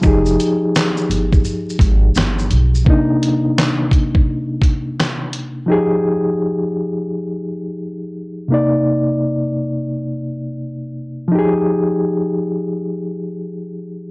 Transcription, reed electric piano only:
X:1
M:4/4
L:1/8
Q:"Swing 16ths" 1/4=85
K:Fdor
V:1 name="Reed electric piano"
[F,EGA]8 | [C,B,DE]8 | [F,EGA]8 | [C,B,Ed]8 |
[F,EGA]8 |]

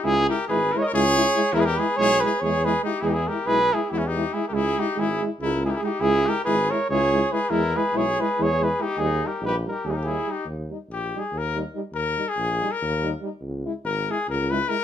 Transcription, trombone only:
X:1
M:7/8
L:1/8
Q:1/4=142
K:none
V:1 name="Trombone" clef=bass
_A, A, A, A, A, A, A, | ^G, G, G, G, G, G, G, | ^G, G, G, G, G, G, G, | _A, A, A, A, A, A, A, |
_A, A, A, A, A, A, A, | ^G, G, G, G, G, G, G, | G, G, G, G, G, G, G, | z G, z G, z G, G, |
z G, z G, z G, G, | z _A, z A, z A, A, |]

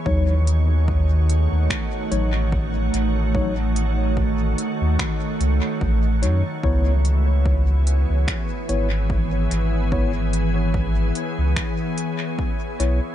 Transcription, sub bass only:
X:1
M:4/4
L:1/16
Q:"Swing 16ths" 1/4=73
K:C#m
V:1 name="Sub bass" clef=bass
D,,6- D,, D,, z2 A,,,4 A,,,2- | A,,,6 z D,, z2 C,, z A,,,2 F,, z | C,,6- C,, C,, z2 G,,,4 G,,,2- | G,,,6 z C,, z6 B,,, z |]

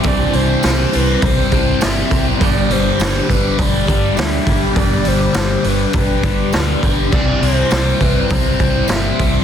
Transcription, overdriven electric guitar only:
X:1
M:4/4
L:1/8
Q:1/4=102
K:G
V:1 name="Overdriven electric guitar" clef=bass
[C,G,C] [C,G,C] [C,G,C] [C,G,C] [C,G,C] [C,G,C] [C,G,C] [C,G,C] | [G,,D,G,] [G,,D,G,] [G,,D,G,] [G,,D,G,] [G,,D,G,] [G,,D,G,] [G,,D,G,] [G,,D,G,] | [G,,D,G,] [G,,D,G,] [G,,D,G,] [G,,D,G,] [G,,D,G,] [G,,D,G,] [G,,D,G,] [G,,D,G,] | [C,G,C] [C,G,C] [C,G,C] [C,G,C] [C,G,C] [C,G,C] [C,G,C] [C,G,C] |]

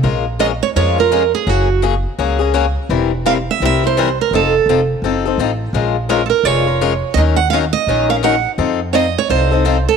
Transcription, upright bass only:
X:1
M:4/4
L:1/8
Q:"Swing" 1/4=168
K:Bbm
V:1 name="Upright bass" clef=bass
B,,,4 F,,4 | G,,,4 D,,4 | =E,,,4 C,,4 | F,,,2 F,,,2 G,,,2 =A,,,2 |
B,,,4 F,,,4 | E,,4 B,,,4 | F,,4 C,,4 |]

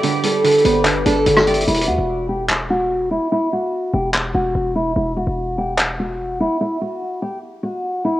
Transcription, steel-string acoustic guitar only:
X:1
M:4/4
L:1/8
Q:1/4=146
K:Em
V:1 name="Steel-string acoustic guitar"
G A2 B z A2 G | E F2 G z F2 E | E F2 G z F2 E | E F2 G z F2 E |
E F2 G z F2 E |]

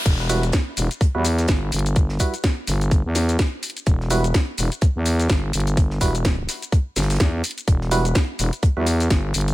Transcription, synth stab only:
X:1
M:4/4
L:1/16
Q:"Swing 16ths" 1/4=126
K:Em
V:1 name="Synth stab"
z2 [G,EFB] z6 [G,EFB] z6 | z2 [G,EFB] z12 z | z2 [G,EFB] z12 z | z2 [G,EFB] z12 z |
z2 [G,EFB] z6 [G,EFB] z6 |]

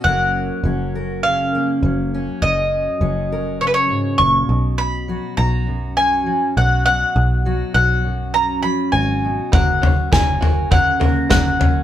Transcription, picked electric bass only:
X:1
M:4/4
L:1/8
Q:1/4=101
K:F#
V:1 name="Picked electric bass" clef=bass
F,,,2 F,,,4 F,,,2 | F,,,2 F,,,4 F,,, B,,,- | B,,,2 B,,,4 B,,,2 | B,,,2 B,,,4 G,,,2 |
F,,,2 F,,,4 F,,,2 |]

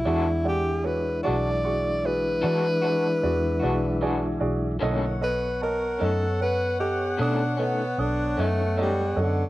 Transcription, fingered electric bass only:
X:1
M:12/8
L:1/8
Q:3/8=51
K:Emix
V:1 name="Fingered electric bass" clef=bass
E,,3 B,,,3 E,2 E,, B,,,2 B,,, | B,,,3 F,,3 B,,2 B,,, F,,2 F,, |]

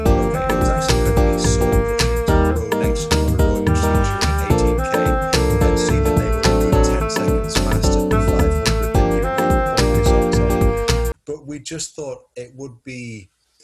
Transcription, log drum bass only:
X:1
M:4/4
L:1/16
Q:"Swing 16ths" 1/4=108
K:Gm
V:1 name="Log drum bass" clef=bass
G,,,3 z3 B,,,4 B,,,2 G,,,2 B,,,2 | E,,3 z3 D,,4 E,,2 G,,2 D,,2 | B,,,3 z3 C,,4 C,,2 B,,,2 A,,,2 | A,,,3 z3 ^F,,,4 A,,,2 D,,2 A,,,2 |
G,,,3 z3 B,,,4 B,,,2 G,,,2 B,,,2 |]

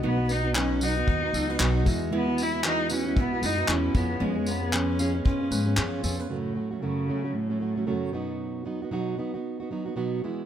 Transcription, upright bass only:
X:1
M:4/4
L:1/8
Q:"Swing 16ths" 1/4=115
K:Bmix
V:1 name="Upright bass" clef=bass
B,,,4 D,, C,, B,,, E,,- | E,,4 B,,, F,, E,, ^E,, | ^E,,4 E,, G,, F,, E,, | z8 |
z8 |]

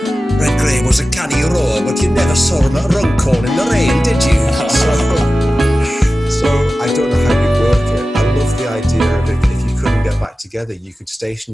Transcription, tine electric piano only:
X:1
M:4/4
L:1/8
Q:"Swing 16ths" 1/4=70
K:Edor
V:1 name="Tine electric piano"
[A,B,Df]4 [G,^G,B,DF]4 | [K:A] [B,CEg]8 | [B,DFG]8 |]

